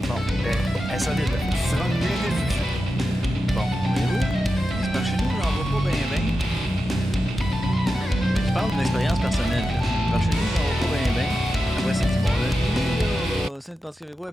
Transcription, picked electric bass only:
0.04 0.28 B0 medium
0.29 0.53 B0 medium
0.54 0.77 B0 medium
0.78 1.02 B0 medium
1.04 1.26 B0 medium
1.27 1.51 D1 medium
1.51 1.75 E1 medium
1.77 2.00 B1 medium
2.01 2.24 A1 medium
2.26 2.49 C2 medium
2.50 2.73 B0 medium
2.75 2.98 B0 medium
3.00 3.23 B0 medium
3.25 3.47 B0 medium
3.49 3.72 B0 medium
3.74 3.96 B0 medium
3.97 4.20 B0 medium
4.22 4.45 B0 medium
4.46 4.69 B0 medium
4.72 4.94 B0 medium
4.96 5.19 B0 medium
5.19 5.43 B0 medium
5.44 5.67 F#1 medium
5.69 5.92 G1 medium
5.94 6.16 A1 medium
6.17 6.40 G1 medium
6.41 6.65 B0 medium
6.65 6.89 B0 medium
6.90 7.13 B0 medium
7.14 7.38 B0 medium
7.39 7.62 B0 medium
7.64 7.87 B0 loud
7.88 8.11 B0 medium
8.12 8.35 B0 medium
8.36 8.60 B0 medium
8.62 8.85 B0 medium
8.86 9.09 B0 medium
9.09 9.33 D1 medium
9.34 9.58 E1 medium
9.61 9.85 E1 loud
9.85 10.08 A1 medium
10.10 10.31 G1 medium
10.32 10.55 B0 loud
10.56 11.02 E1 loud
11.05 11.51 B0 loud
11.55 11.77 D1 loud
11.79 12.01 B0 medium
12.03 12.26 B0 medium
12.27 12.50 B0 loud
12.52 12.98 E1 loud
13.00 13.46 B0 loud

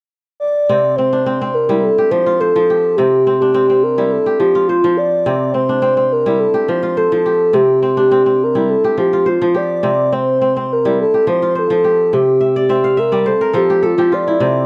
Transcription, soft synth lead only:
0.40 0.97 D5 medium
0.96 1.56 C5 loud
1.54 1.85 A#4 medium
1.84 2.12 A4 loud
2.11 2.41 C5 medium
2.40 2.98 A4 loud
2.97 3.40 G4 loud
3.41 3.85 G4 medium
3.83 4.13 A#4 medium
4.12 4.38 A4 medium
4.39 4.69 G4 medium
4.68 4.99 F4 medium
4.97 5.53 D5 loud
5.54 6.14 C5 loud
6.12 6.41 A#4 medium
6.39 6.68 A4 medium
6.69 6.98 C5 medium
6.97 7.56 A4 medium
7.55 7.98 G4 loud
7.99 8.45 G4 medium
8.43 8.71 A#4 medium
8.70 8.97 A4 medium
9.00 9.30 G4 medium
9.29 9.57 F4 medium
9.56 10.15 D5 medium
10.13 10.74 C5 medium
10.73 10.99 A#4 medium
11.00 11.25 A4 medium
11.29 11.54 C5 medium
11.58 12.16 A4 medium
12.14 12.56 G4 medium
12.58 13.00 G4 medium
12.99 13.29 A#4 medium
13.27 13.58 A4 medium
13.56 13.87 G4 medium
13.85 14.15 F4 medium
14.13 14.65 D5 medium

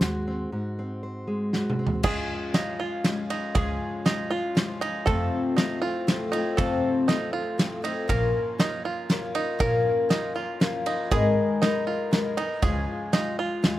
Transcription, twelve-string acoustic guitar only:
2.03 2.54 C#3 medium
2.03 2.53 F3 medium
2.03 2.54 G#3 medium
2.03 2.54 C#4 medium
2.03 2.56 F4 medium
2.54 3.04 F3 medium
2.54 3.04 G#3 medium
2.54 3.05 C#4 medium
2.54 3.06 F4 medium
3.04 3.55 F3 medium
3.04 3.54 G#3 medium
3.04 3.55 C#4 medium
3.04 3.56 F4 medium
3.54 4.06 C#3 medium
3.54 4.04 F3 medium
3.54 4.05 G#3 medium
3.54 4.05 C#4 medium
3.54 4.07 F4 medium
4.05 4.31 F3 medium
4.05 4.31 G#3 medium
4.05 4.30 C#4 medium
4.05 4.29 F4 medium
4.30 4.55 G#3 soft
4.30 4.56 C#4 medium
4.30 4.56 F4 medium
4.55 5.06 F3 medium
4.55 5.06 G#3 medium
4.55 5.07 C#4 medium
4.55 5.07 F4 medium
5.06 5.57 F2 medium
5.06 5.57 C3 medium
5.06 5.56 F3 medium
5.06 5.56 A3 medium
5.06 5.57 C4 medium
5.06 5.59 F4 medium
5.56 5.82 F3 medium
5.56 5.83 A3 medium
5.56 5.82 C4 medium
5.56 5.81 F4 medium
5.82 6.06 F3 soft
5.82 6.07 A3 soft
5.82 6.08 C4 soft
5.82 6.07 F4 medium
6.07 6.33 F3 medium
6.07 6.33 A3 medium
6.07 6.32 C4 medium
6.07 6.31 F4 medium
6.32 6.57 F3 soft
6.32 6.58 A3 medium
6.32 6.58 C4 medium
6.32 6.58 F4 soft
6.58 7.08 F2 medium
6.58 7.08 C3 medium
6.58 7.07 F3 medium
6.58 7.07 A3 medium
6.58 7.08 C4 medium
6.58 7.10 F4 medium
7.08 7.57 F3 medium
7.08 7.57 A3 medium
7.08 7.59 C4 medium
7.08 7.60 F4 medium
7.58 7.84 F3 medium
7.58 7.83 A3 medium
7.58 7.82 C4 medium
7.58 7.81 F4 medium
7.82 8.07 F3 soft
7.82 8.09 A3 soft
7.82 8.09 C4 soft
7.82 8.08 F4 soft
8.08 8.59 A#2 medium
8.08 8.57 F3 medium
8.08 8.59 A#3 medium
8.08 8.59 C#4 medium
8.08 8.60 F4 medium
8.58 9.08 F3 medium
8.58 9.10 A#3 medium
8.58 9.10 C#4 medium
8.58 9.11 F4 medium
9.09 9.58 F3 medium
9.09 9.59 A#3 medium
9.09 9.59 C#4 medium
9.09 9.59 F4 medium
9.59 10.10 A#2 medium
9.59 10.08 F3 medium
9.59 10.10 A#3 medium
9.59 10.10 C#4 medium
9.59 10.10 F4 medium
10.09 10.35 F3 medium
10.09 10.36 A#3 medium
10.09 10.35 C#4 medium
10.09 10.33 F4 medium
10.35 10.60 A#3 soft
10.35 10.61 C#4 soft
10.35 10.60 F4 medium
10.60 11.11 F3 medium
10.60 11.11 A#3 medium
10.60 11.12 C#4 medium
10.60 11.12 F4 medium
11.11 11.62 G#2 medium
11.11 11.62 D#3 medium
11.11 11.61 G#3 medium
11.11 11.62 B3 medium
11.11 11.62 D#4 medium
11.11 11.62 A#4 medium
11.62 12.11 G#3 medium
11.62 12.11 B3 medium
11.62 12.12 D#4 medium
11.62 12.13 A#4 medium
12.11 12.37 G#3 medium
12.11 12.38 B3 medium
12.11 12.37 D#4 medium
12.11 12.36 A#4 medium
12.37 12.62 G#3 soft
12.37 12.63 B3 soft
12.37 12.63 D#4 medium
12.37 12.63 A#4 medium
12.62 13.13 C#3 medium
12.62 13.11 F3 medium
12.62 13.12 G#3 medium
12.62 13.13 F4 medium
12.62 13.14 G#4 medium
13.12 13.61 F3 medium
13.12 13.62 G#3 medium
13.12 13.63 F4 medium
13.12 13.64 G#4 medium
13.63 13.79 F3 medium
13.63 13.79 G#3 medium
13.63 13.79 F4 medium
13.63 13.79 G#4 medium

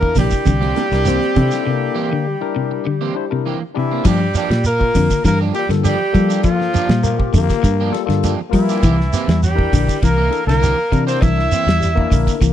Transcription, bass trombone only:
0.76 0.90 A#3 medium
1.07 1.34 C4 loud
1.37 1.70 C4 medium
1.69 2.29 A#3 medium
2.28 3.47 G3 medium
7.03 7.16 A#3 loud
7.33 7.96 A#3 loud
7.95 8.39 G3 medium
11.80 11.95 G3 medium
11.95 12.37 A#3 loud
12.39 12.53 A#3 loud

